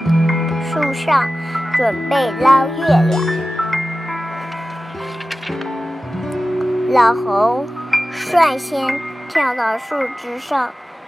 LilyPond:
\new Staff \with { instrumentName = "Steel-string acoustic guitar" } { \time 6/8 \key b \minor \tempo 4. = 39 << { <b gis'>8 gis'4. e'8 <d' e' gis'>8 | fis'16 a'16 a'4. g'8 <cis' g' a'>8 | <fis d' fis'>2. | } \\ { e2. | e2. | b,2. | } >> }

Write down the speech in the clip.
树上，准备捞月亮。老猴率先跳到树枝上，